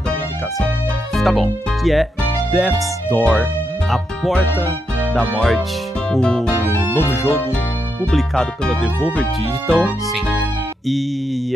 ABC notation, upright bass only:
X:1
M:2/4
L:1/8
Q:"Swing" 1/4=112
K:Eb
V:1 name="Upright bass" clef=bass
E,,2 B,,,2 | A,,,2 =A,,,2 | B,,,2 F,,2 | E,,2 F,, E,, |
E,,2 B,,,2 | =E,,2 G,,2 | F,,2 C,,2 | B,,,2 D,,2 |
E,,2 B,,,2 | A,,,2 A,,,2 |]